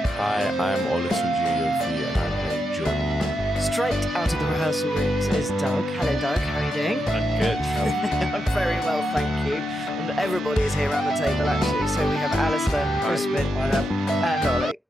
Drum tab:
CC |------|------|------|------|
HH |xxxxxx|xxxxxx|xxxxxx|xxxxxx|
SD |---o--|---o--|---o--|---o--|
BD |o-----|o-----|o-----|o-----|

CC |------|x-----|------|
HH |xxx---|-xxxxx|xxxxxx|
SD |------|---o--|---o--|
BD |o-----|o-----|o-----|